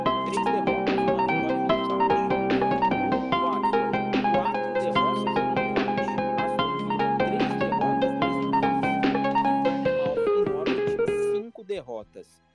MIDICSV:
0, 0, Header, 1, 7, 480
1, 0, Start_track
1, 0, Key_signature, -4, "minor"
1, 0, Tempo, 408163
1, 67, Time_signature, 4, 2, 24, 8
1, 13438, End_track
2, 0, Start_track
2, 0, Title_t, "Clean electric guitar"
2, 0, Program_c, 0, 27
2, 67, Note_on_c, 0, 84, 119
2, 412, Note_off_c, 0, 84, 0
2, 434, Note_on_c, 0, 82, 93
2, 526, Note_off_c, 0, 82, 0
2, 540, Note_on_c, 0, 80, 90
2, 738, Note_off_c, 0, 80, 0
2, 788, Note_on_c, 0, 79, 80
2, 1133, Note_off_c, 0, 79, 0
2, 1150, Note_on_c, 0, 80, 83
2, 1347, Note_off_c, 0, 80, 0
2, 1394, Note_on_c, 0, 82, 82
2, 1486, Note_off_c, 0, 82, 0
2, 1511, Note_on_c, 0, 79, 95
2, 1960, Note_off_c, 0, 79, 0
2, 1992, Note_on_c, 0, 84, 119
2, 2335, Note_off_c, 0, 84, 0
2, 2350, Note_on_c, 0, 82, 87
2, 2444, Note_off_c, 0, 82, 0
2, 2465, Note_on_c, 0, 80, 91
2, 2661, Note_off_c, 0, 80, 0
2, 2711, Note_on_c, 0, 79, 78
2, 3055, Note_off_c, 0, 79, 0
2, 3075, Note_on_c, 0, 80, 87
2, 3270, Note_off_c, 0, 80, 0
2, 3315, Note_on_c, 0, 82, 80
2, 3407, Note_off_c, 0, 82, 0
2, 3425, Note_on_c, 0, 79, 93
2, 3877, Note_off_c, 0, 79, 0
2, 3907, Note_on_c, 0, 84, 126
2, 4253, Note_off_c, 0, 84, 0
2, 4275, Note_on_c, 0, 82, 86
2, 4366, Note_off_c, 0, 82, 0
2, 4389, Note_on_c, 0, 80, 92
2, 4584, Note_off_c, 0, 80, 0
2, 4628, Note_on_c, 0, 79, 80
2, 4973, Note_off_c, 0, 79, 0
2, 4992, Note_on_c, 0, 80, 78
2, 5188, Note_off_c, 0, 80, 0
2, 5238, Note_on_c, 0, 82, 85
2, 5329, Note_off_c, 0, 82, 0
2, 5345, Note_on_c, 0, 80, 97
2, 5797, Note_off_c, 0, 80, 0
2, 5833, Note_on_c, 0, 84, 111
2, 6176, Note_off_c, 0, 84, 0
2, 6196, Note_on_c, 0, 82, 83
2, 6287, Note_off_c, 0, 82, 0
2, 6304, Note_on_c, 0, 80, 97
2, 6501, Note_off_c, 0, 80, 0
2, 6546, Note_on_c, 0, 79, 84
2, 6892, Note_off_c, 0, 79, 0
2, 6916, Note_on_c, 0, 80, 79
2, 7111, Note_off_c, 0, 80, 0
2, 7148, Note_on_c, 0, 82, 72
2, 7243, Note_off_c, 0, 82, 0
2, 7270, Note_on_c, 0, 80, 90
2, 7720, Note_off_c, 0, 80, 0
2, 7747, Note_on_c, 0, 84, 120
2, 8093, Note_off_c, 0, 84, 0
2, 8118, Note_on_c, 0, 82, 78
2, 8209, Note_off_c, 0, 82, 0
2, 8224, Note_on_c, 0, 80, 92
2, 8421, Note_off_c, 0, 80, 0
2, 8465, Note_on_c, 0, 79, 81
2, 8812, Note_off_c, 0, 79, 0
2, 8828, Note_on_c, 0, 80, 71
2, 9026, Note_off_c, 0, 80, 0
2, 9080, Note_on_c, 0, 82, 77
2, 9169, Note_off_c, 0, 82, 0
2, 9188, Note_on_c, 0, 80, 95
2, 9639, Note_off_c, 0, 80, 0
2, 9667, Note_on_c, 0, 84, 120
2, 10012, Note_off_c, 0, 84, 0
2, 10035, Note_on_c, 0, 82, 88
2, 10127, Note_off_c, 0, 82, 0
2, 10147, Note_on_c, 0, 80, 93
2, 10342, Note_off_c, 0, 80, 0
2, 10384, Note_on_c, 0, 79, 83
2, 10731, Note_off_c, 0, 79, 0
2, 10757, Note_on_c, 0, 80, 75
2, 10952, Note_off_c, 0, 80, 0
2, 10996, Note_on_c, 0, 82, 77
2, 11087, Note_off_c, 0, 82, 0
2, 11107, Note_on_c, 0, 80, 87
2, 11558, Note_off_c, 0, 80, 0
2, 11590, Note_on_c, 0, 72, 122
2, 11934, Note_off_c, 0, 72, 0
2, 11957, Note_on_c, 0, 70, 89
2, 12048, Note_off_c, 0, 70, 0
2, 12072, Note_on_c, 0, 68, 92
2, 12266, Note_off_c, 0, 68, 0
2, 12304, Note_on_c, 0, 67, 82
2, 12651, Note_off_c, 0, 67, 0
2, 12676, Note_on_c, 0, 68, 76
2, 12871, Note_off_c, 0, 68, 0
2, 12922, Note_on_c, 0, 70, 79
2, 13011, Note_off_c, 0, 70, 0
2, 13029, Note_on_c, 0, 68, 90
2, 13438, Note_off_c, 0, 68, 0
2, 13438, End_track
3, 0, Start_track
3, 0, Title_t, "Synth pluck"
3, 0, Program_c, 1, 84
3, 70, Note_on_c, 1, 76, 110
3, 520, Note_off_c, 1, 76, 0
3, 545, Note_on_c, 1, 70, 88
3, 774, Note_off_c, 1, 70, 0
3, 790, Note_on_c, 1, 72, 79
3, 1240, Note_off_c, 1, 72, 0
3, 1263, Note_on_c, 1, 73, 92
3, 1717, Note_off_c, 1, 73, 0
3, 1754, Note_on_c, 1, 72, 80
3, 1979, Note_off_c, 1, 72, 0
3, 1989, Note_on_c, 1, 76, 112
3, 2440, Note_off_c, 1, 76, 0
3, 2467, Note_on_c, 1, 70, 97
3, 2695, Note_off_c, 1, 70, 0
3, 2710, Note_on_c, 1, 72, 76
3, 3160, Note_off_c, 1, 72, 0
3, 3189, Note_on_c, 1, 73, 89
3, 3639, Note_off_c, 1, 73, 0
3, 3667, Note_on_c, 1, 72, 84
3, 3896, Note_off_c, 1, 72, 0
3, 3907, Note_on_c, 1, 77, 111
3, 4359, Note_off_c, 1, 77, 0
3, 4389, Note_on_c, 1, 70, 92
3, 4616, Note_off_c, 1, 70, 0
3, 4628, Note_on_c, 1, 72, 76
3, 5079, Note_off_c, 1, 72, 0
3, 5106, Note_on_c, 1, 73, 90
3, 5558, Note_off_c, 1, 73, 0
3, 5589, Note_on_c, 1, 72, 86
3, 5816, Note_off_c, 1, 72, 0
3, 5825, Note_on_c, 1, 77, 108
3, 6277, Note_off_c, 1, 77, 0
3, 6306, Note_on_c, 1, 70, 82
3, 6535, Note_off_c, 1, 70, 0
3, 6550, Note_on_c, 1, 72, 78
3, 7000, Note_off_c, 1, 72, 0
3, 7028, Note_on_c, 1, 73, 89
3, 7479, Note_off_c, 1, 73, 0
3, 7505, Note_on_c, 1, 72, 88
3, 7734, Note_off_c, 1, 72, 0
3, 7746, Note_on_c, 1, 77, 94
3, 8198, Note_off_c, 1, 77, 0
3, 8230, Note_on_c, 1, 70, 86
3, 8457, Note_off_c, 1, 70, 0
3, 8464, Note_on_c, 1, 72, 86
3, 8917, Note_off_c, 1, 72, 0
3, 8945, Note_on_c, 1, 73, 83
3, 9398, Note_off_c, 1, 73, 0
3, 9427, Note_on_c, 1, 72, 96
3, 9655, Note_off_c, 1, 72, 0
3, 9666, Note_on_c, 1, 77, 109
3, 10118, Note_off_c, 1, 77, 0
3, 10146, Note_on_c, 1, 70, 102
3, 10375, Note_off_c, 1, 70, 0
3, 10393, Note_on_c, 1, 72, 74
3, 10842, Note_off_c, 1, 72, 0
3, 10866, Note_on_c, 1, 73, 90
3, 11318, Note_off_c, 1, 73, 0
3, 11347, Note_on_c, 1, 72, 79
3, 11575, Note_off_c, 1, 72, 0
3, 13438, End_track
4, 0, Start_track
4, 0, Title_t, "Analog synth pad"
4, 0, Program_c, 2, 89
4, 67, Note_on_c, 2, 48, 83
4, 67, Note_on_c, 2, 58, 76
4, 67, Note_on_c, 2, 64, 76
4, 67, Note_on_c, 2, 67, 89
4, 3869, Note_off_c, 2, 58, 0
4, 3869, Note_off_c, 2, 64, 0
4, 3869, Note_off_c, 2, 67, 0
4, 3907, Note_on_c, 2, 65, 75
4, 3907, Note_on_c, 2, 68, 89
4, 3908, Note_on_c, 2, 56, 77
4, 7700, Note_off_c, 2, 48, 0
4, 7709, Note_off_c, 2, 56, 0
4, 7747, Note_on_c, 2, 58, 76
4, 7748, Note_on_c, 2, 49, 83
4, 11540, Note_off_c, 2, 65, 0
4, 11541, Note_off_c, 2, 68, 0
4, 11549, Note_off_c, 2, 49, 0
4, 11549, Note_off_c, 2, 58, 0
4, 13438, End_track
5, 0, Start_track
5, 0, Title_t, "Tine electric piano"
5, 0, Program_c, 3, 4
5, 0, Control_c, 3, 64, 127
5, 67, Note_on_c, 3, 48, 83
5, 83, Control_c, 3, 64, 0
5, 311, Note_on_c, 3, 55, 78
5, 320, Control_c, 3, 64, 127
5, 532, Note_off_c, 3, 48, 0
5, 546, Note_on_c, 3, 48, 81
5, 776, Note_off_c, 3, 55, 0
5, 790, Note_on_c, 3, 55, 91
5, 1012, Note_off_c, 3, 48, 0
5, 1026, Note_on_c, 3, 48, 77
5, 1512, Note_on_c, 3, 60, 99
5, 1737, Note_off_c, 3, 60, 0
5, 1751, Note_on_c, 3, 60, 84
5, 1973, Note_off_c, 3, 48, 0
5, 1987, Note_on_c, 3, 48, 88
5, 1989, Note_off_c, 3, 55, 0
5, 2227, Note_on_c, 3, 55, 85
5, 2457, Note_off_c, 3, 48, 0
5, 2471, Note_on_c, 3, 48, 71
5, 2696, Note_off_c, 3, 55, 0
5, 2710, Note_on_c, 3, 55, 93
5, 2934, Note_off_c, 3, 48, 0
5, 2948, Note_on_c, 3, 48, 80
5, 2949, Note_off_c, 3, 60, 0
5, 3428, Note_on_c, 3, 60, 102
5, 3657, Note_off_c, 3, 60, 0
5, 3671, Note_on_c, 3, 60, 82
5, 3896, Note_off_c, 3, 48, 0
5, 3909, Note_off_c, 3, 55, 0
5, 3909, Note_off_c, 3, 60, 0
5, 3910, Note_on_c, 3, 48, 85
5, 3921, Control_c, 3, 64, 0
5, 4140, Control_c, 3, 64, 127
5, 4148, Note_on_c, 3, 56, 79
5, 4372, Note_off_c, 3, 48, 0
5, 4386, Note_on_c, 3, 48, 74
5, 4612, Note_off_c, 3, 56, 0
5, 4626, Note_on_c, 3, 56, 90
5, 4852, Note_off_c, 3, 48, 0
5, 4867, Note_on_c, 3, 48, 71
5, 5350, Note_on_c, 3, 72, 101
5, 5573, Note_off_c, 3, 72, 0
5, 5587, Note_on_c, 3, 72, 84
5, 5814, Note_off_c, 3, 48, 0
5, 5827, Note_off_c, 3, 56, 0
5, 5828, Note_on_c, 3, 48, 93
5, 6069, Note_on_c, 3, 56, 81
5, 6294, Note_off_c, 3, 48, 0
5, 6308, Note_on_c, 3, 48, 77
5, 6533, Note_off_c, 3, 56, 0
5, 6547, Note_on_c, 3, 56, 91
5, 6776, Note_off_c, 3, 48, 0
5, 6787, Note_off_c, 3, 72, 0
5, 6790, Note_on_c, 3, 48, 73
5, 7265, Note_on_c, 3, 72, 98
5, 7493, Note_off_c, 3, 72, 0
5, 7508, Note_on_c, 3, 72, 84
5, 7747, Note_off_c, 3, 56, 0
5, 7748, Note_off_c, 3, 72, 0
5, 7749, Note_off_c, 3, 48, 0
5, 7752, Note_on_c, 3, 49, 87
5, 7761, Control_c, 3, 64, 0
5, 7952, Control_c, 3, 64, 127
5, 7990, Note_on_c, 3, 56, 83
5, 8213, Note_off_c, 3, 49, 0
5, 8227, Note_on_c, 3, 49, 75
5, 8456, Note_off_c, 3, 56, 0
5, 8470, Note_on_c, 3, 56, 96
5, 8693, Note_off_c, 3, 49, 0
5, 8707, Note_on_c, 3, 49, 74
5, 9190, Note_on_c, 3, 61, 93
5, 9412, Note_off_c, 3, 61, 0
5, 9426, Note_on_c, 3, 61, 85
5, 9654, Note_off_c, 3, 49, 0
5, 9668, Note_on_c, 3, 49, 100
5, 9669, Note_off_c, 3, 56, 0
5, 9908, Note_on_c, 3, 56, 78
5, 10130, Note_off_c, 3, 49, 0
5, 10144, Note_on_c, 3, 49, 68
5, 10375, Note_off_c, 3, 56, 0
5, 10389, Note_on_c, 3, 56, 92
5, 10614, Note_off_c, 3, 49, 0
5, 10627, Note_off_c, 3, 61, 0
5, 10628, Note_on_c, 3, 49, 78
5, 11109, Note_on_c, 3, 61, 105
5, 11331, Note_off_c, 3, 61, 0
5, 11346, Note_on_c, 3, 61, 78
5, 11587, Note_off_c, 3, 61, 0
5, 11588, Note_off_c, 3, 49, 0
5, 11588, Note_off_c, 3, 56, 0
5, 11603, Control_c, 3, 64, 0
5, 11797, Control_c, 3, 64, 127
5, 13438, End_track
6, 0, Start_track
6, 0, Title_t, "808-style bass"
6, 0, Program_c, 4, 38
6, 68, Note_on_c, 4, 36, 112
6, 528, Note_off_c, 4, 36, 0
6, 788, Note_on_c, 4, 36, 107
6, 1248, Note_off_c, 4, 36, 0
6, 1268, Note_on_c, 4, 36, 107
6, 1508, Note_on_c, 4, 52, 95
6, 1525, Note_off_c, 4, 36, 0
6, 1635, Note_on_c, 4, 36, 102
6, 1653, Note_off_c, 4, 52, 0
6, 1742, Note_off_c, 4, 36, 0
6, 1988, Note_on_c, 4, 36, 113
6, 2448, Note_off_c, 4, 36, 0
6, 2468, Note_on_c, 4, 36, 112
6, 2698, Note_off_c, 4, 36, 0
6, 2708, Note_on_c, 4, 36, 110
6, 3168, Note_off_c, 4, 36, 0
6, 3188, Note_on_c, 4, 36, 105
6, 3418, Note_off_c, 4, 36, 0
6, 3428, Note_on_c, 4, 43, 104
6, 3658, Note_off_c, 4, 43, 0
6, 3668, Note_on_c, 4, 36, 108
6, 3898, Note_off_c, 4, 36, 0
6, 3908, Note_on_c, 4, 29, 114
6, 4599, Note_off_c, 4, 29, 0
6, 4628, Note_on_c, 4, 29, 109
6, 5088, Note_off_c, 4, 29, 0
6, 5108, Note_on_c, 4, 29, 108
6, 5588, Note_on_c, 4, 28, 102
6, 5605, Note_off_c, 4, 29, 0
6, 5715, Note_on_c, 4, 29, 101
6, 5733, Note_off_c, 4, 28, 0
6, 5822, Note_off_c, 4, 29, 0
6, 5827, Note_on_c, 4, 29, 109
6, 6058, Note_off_c, 4, 29, 0
6, 6308, Note_on_c, 4, 29, 106
6, 6538, Note_off_c, 4, 29, 0
6, 6547, Note_on_c, 4, 29, 106
6, 7008, Note_off_c, 4, 29, 0
6, 7028, Note_on_c, 4, 28, 104
6, 7258, Note_off_c, 4, 28, 0
6, 7267, Note_on_c, 4, 29, 104
6, 7498, Note_off_c, 4, 29, 0
6, 7508, Note_on_c, 4, 29, 110
6, 7738, Note_off_c, 4, 29, 0
6, 7747, Note_on_c, 4, 34, 112
6, 8208, Note_off_c, 4, 34, 0
6, 8467, Note_on_c, 4, 34, 106
6, 8928, Note_off_c, 4, 34, 0
6, 8947, Note_on_c, 4, 34, 105
6, 9187, Note_on_c, 4, 49, 97
6, 9205, Note_off_c, 4, 34, 0
6, 9315, Note_on_c, 4, 34, 97
6, 9332, Note_off_c, 4, 49, 0
6, 9422, Note_off_c, 4, 34, 0
6, 9667, Note_on_c, 4, 34, 110
6, 10128, Note_off_c, 4, 34, 0
6, 10148, Note_on_c, 4, 34, 110
6, 10378, Note_off_c, 4, 34, 0
6, 10387, Note_on_c, 4, 34, 108
6, 10618, Note_off_c, 4, 34, 0
6, 11587, Note_on_c, 4, 29, 107
6, 11818, Note_off_c, 4, 29, 0
6, 11829, Note_on_c, 4, 29, 100
6, 12059, Note_off_c, 4, 29, 0
6, 12307, Note_on_c, 4, 29, 101
6, 12768, Note_off_c, 4, 29, 0
6, 12788, Note_on_c, 4, 29, 97
6, 13018, Note_off_c, 4, 29, 0
6, 13028, Note_on_c, 4, 28, 100
6, 13438, Note_off_c, 4, 28, 0
6, 13438, End_track
7, 0, Start_track
7, 0, Title_t, "Drums"
7, 68, Note_on_c, 9, 36, 120
7, 68, Note_on_c, 9, 42, 77
7, 185, Note_off_c, 9, 36, 0
7, 185, Note_off_c, 9, 42, 0
7, 309, Note_on_c, 9, 42, 76
7, 426, Note_off_c, 9, 42, 0
7, 548, Note_on_c, 9, 42, 82
7, 665, Note_off_c, 9, 42, 0
7, 788, Note_on_c, 9, 36, 91
7, 789, Note_on_c, 9, 42, 74
7, 905, Note_off_c, 9, 36, 0
7, 906, Note_off_c, 9, 42, 0
7, 1027, Note_on_c, 9, 42, 78
7, 1028, Note_on_c, 9, 38, 122
7, 1038, Note_on_c, 9, 39, 96
7, 1145, Note_off_c, 9, 42, 0
7, 1146, Note_off_c, 9, 38, 0
7, 1156, Note_off_c, 9, 39, 0
7, 1268, Note_on_c, 9, 36, 98
7, 1270, Note_on_c, 9, 42, 82
7, 1385, Note_off_c, 9, 36, 0
7, 1387, Note_off_c, 9, 42, 0
7, 1507, Note_on_c, 9, 42, 69
7, 1625, Note_off_c, 9, 42, 0
7, 1748, Note_on_c, 9, 42, 75
7, 1865, Note_off_c, 9, 42, 0
7, 1988, Note_on_c, 9, 36, 120
7, 1988, Note_on_c, 9, 42, 77
7, 2105, Note_off_c, 9, 36, 0
7, 2105, Note_off_c, 9, 42, 0
7, 2229, Note_on_c, 9, 42, 77
7, 2346, Note_off_c, 9, 42, 0
7, 2467, Note_on_c, 9, 42, 87
7, 2585, Note_off_c, 9, 42, 0
7, 2708, Note_on_c, 9, 36, 91
7, 2708, Note_on_c, 9, 42, 76
7, 2825, Note_off_c, 9, 36, 0
7, 2826, Note_off_c, 9, 42, 0
7, 2947, Note_on_c, 9, 42, 77
7, 2948, Note_on_c, 9, 38, 124
7, 2958, Note_on_c, 9, 39, 94
7, 3065, Note_off_c, 9, 42, 0
7, 3066, Note_off_c, 9, 38, 0
7, 3074, Note_on_c, 9, 37, 91
7, 3076, Note_off_c, 9, 39, 0
7, 3188, Note_on_c, 9, 36, 99
7, 3188, Note_on_c, 9, 42, 50
7, 3192, Note_off_c, 9, 37, 0
7, 3268, Note_off_c, 9, 42, 0
7, 3268, Note_on_c, 9, 42, 68
7, 3305, Note_off_c, 9, 36, 0
7, 3348, Note_off_c, 9, 42, 0
7, 3348, Note_on_c, 9, 42, 83
7, 3427, Note_off_c, 9, 42, 0
7, 3427, Note_on_c, 9, 42, 69
7, 3428, Note_on_c, 9, 36, 92
7, 3545, Note_off_c, 9, 36, 0
7, 3545, Note_off_c, 9, 42, 0
7, 3667, Note_on_c, 9, 46, 80
7, 3668, Note_on_c, 9, 36, 94
7, 3785, Note_off_c, 9, 46, 0
7, 3786, Note_off_c, 9, 36, 0
7, 3908, Note_on_c, 9, 36, 127
7, 3908, Note_on_c, 9, 42, 78
7, 4025, Note_off_c, 9, 36, 0
7, 4025, Note_off_c, 9, 42, 0
7, 4149, Note_on_c, 9, 42, 75
7, 4266, Note_off_c, 9, 42, 0
7, 4388, Note_on_c, 9, 42, 83
7, 4505, Note_off_c, 9, 42, 0
7, 4628, Note_on_c, 9, 36, 91
7, 4629, Note_on_c, 9, 42, 77
7, 4745, Note_off_c, 9, 36, 0
7, 4746, Note_off_c, 9, 42, 0
7, 4867, Note_on_c, 9, 42, 82
7, 4868, Note_on_c, 9, 38, 117
7, 4878, Note_on_c, 9, 39, 95
7, 4985, Note_off_c, 9, 42, 0
7, 4986, Note_off_c, 9, 38, 0
7, 4996, Note_off_c, 9, 39, 0
7, 5108, Note_on_c, 9, 36, 100
7, 5109, Note_on_c, 9, 42, 83
7, 5225, Note_off_c, 9, 36, 0
7, 5227, Note_off_c, 9, 42, 0
7, 5347, Note_on_c, 9, 42, 69
7, 5465, Note_off_c, 9, 42, 0
7, 5587, Note_on_c, 9, 42, 72
7, 5705, Note_off_c, 9, 42, 0
7, 5827, Note_on_c, 9, 36, 127
7, 5827, Note_on_c, 9, 42, 74
7, 5945, Note_off_c, 9, 36, 0
7, 5945, Note_off_c, 9, 42, 0
7, 6069, Note_on_c, 9, 42, 74
7, 6186, Note_off_c, 9, 42, 0
7, 6307, Note_on_c, 9, 42, 88
7, 6425, Note_off_c, 9, 42, 0
7, 6547, Note_on_c, 9, 36, 95
7, 6548, Note_on_c, 9, 42, 74
7, 6665, Note_off_c, 9, 36, 0
7, 6666, Note_off_c, 9, 42, 0
7, 6787, Note_on_c, 9, 42, 75
7, 6788, Note_on_c, 9, 38, 120
7, 6798, Note_on_c, 9, 39, 99
7, 6905, Note_off_c, 9, 42, 0
7, 6906, Note_off_c, 9, 38, 0
7, 6916, Note_off_c, 9, 39, 0
7, 7027, Note_on_c, 9, 36, 102
7, 7029, Note_on_c, 9, 42, 84
7, 7145, Note_off_c, 9, 36, 0
7, 7147, Note_off_c, 9, 42, 0
7, 7267, Note_on_c, 9, 36, 94
7, 7267, Note_on_c, 9, 42, 70
7, 7384, Note_off_c, 9, 42, 0
7, 7385, Note_off_c, 9, 36, 0
7, 7507, Note_on_c, 9, 42, 75
7, 7508, Note_on_c, 9, 36, 92
7, 7625, Note_off_c, 9, 36, 0
7, 7625, Note_off_c, 9, 42, 0
7, 7747, Note_on_c, 9, 36, 125
7, 7747, Note_on_c, 9, 42, 79
7, 7865, Note_off_c, 9, 36, 0
7, 7865, Note_off_c, 9, 42, 0
7, 7988, Note_on_c, 9, 42, 77
7, 8106, Note_off_c, 9, 42, 0
7, 8227, Note_on_c, 9, 42, 85
7, 8345, Note_off_c, 9, 42, 0
7, 8467, Note_on_c, 9, 36, 92
7, 8468, Note_on_c, 9, 42, 77
7, 8585, Note_off_c, 9, 36, 0
7, 8586, Note_off_c, 9, 42, 0
7, 8707, Note_on_c, 9, 42, 78
7, 8708, Note_on_c, 9, 38, 123
7, 8718, Note_on_c, 9, 39, 94
7, 8825, Note_off_c, 9, 42, 0
7, 8826, Note_off_c, 9, 38, 0
7, 8836, Note_off_c, 9, 39, 0
7, 8948, Note_on_c, 9, 36, 98
7, 8949, Note_on_c, 9, 42, 82
7, 9065, Note_off_c, 9, 36, 0
7, 9067, Note_off_c, 9, 42, 0
7, 9187, Note_on_c, 9, 42, 68
7, 9305, Note_off_c, 9, 42, 0
7, 9428, Note_on_c, 9, 42, 77
7, 9545, Note_off_c, 9, 42, 0
7, 9668, Note_on_c, 9, 36, 124
7, 9668, Note_on_c, 9, 42, 77
7, 9785, Note_off_c, 9, 36, 0
7, 9785, Note_off_c, 9, 42, 0
7, 9909, Note_on_c, 9, 42, 76
7, 10026, Note_off_c, 9, 42, 0
7, 10147, Note_on_c, 9, 42, 83
7, 10265, Note_off_c, 9, 42, 0
7, 10388, Note_on_c, 9, 36, 96
7, 10388, Note_on_c, 9, 42, 74
7, 10505, Note_off_c, 9, 36, 0
7, 10506, Note_off_c, 9, 42, 0
7, 10627, Note_on_c, 9, 42, 79
7, 10628, Note_on_c, 9, 38, 123
7, 10638, Note_on_c, 9, 39, 101
7, 10745, Note_off_c, 9, 42, 0
7, 10746, Note_off_c, 9, 38, 0
7, 10754, Note_on_c, 9, 37, 94
7, 10756, Note_off_c, 9, 39, 0
7, 10867, Note_on_c, 9, 42, 50
7, 10872, Note_off_c, 9, 37, 0
7, 10947, Note_off_c, 9, 42, 0
7, 10947, Note_on_c, 9, 42, 66
7, 11027, Note_off_c, 9, 42, 0
7, 11027, Note_on_c, 9, 42, 82
7, 11107, Note_off_c, 9, 42, 0
7, 11107, Note_on_c, 9, 42, 72
7, 11224, Note_off_c, 9, 42, 0
7, 11347, Note_on_c, 9, 46, 81
7, 11464, Note_off_c, 9, 46, 0
7, 11587, Note_on_c, 9, 36, 122
7, 11587, Note_on_c, 9, 49, 96
7, 11705, Note_off_c, 9, 36, 0
7, 11705, Note_off_c, 9, 49, 0
7, 11828, Note_on_c, 9, 36, 102
7, 11946, Note_off_c, 9, 36, 0
7, 12307, Note_on_c, 9, 36, 90
7, 12425, Note_off_c, 9, 36, 0
7, 12548, Note_on_c, 9, 38, 115
7, 12558, Note_on_c, 9, 39, 91
7, 12666, Note_off_c, 9, 38, 0
7, 12676, Note_off_c, 9, 39, 0
7, 12788, Note_on_c, 9, 36, 94
7, 12905, Note_off_c, 9, 36, 0
7, 13028, Note_on_c, 9, 36, 90
7, 13145, Note_off_c, 9, 36, 0
7, 13438, End_track
0, 0, End_of_file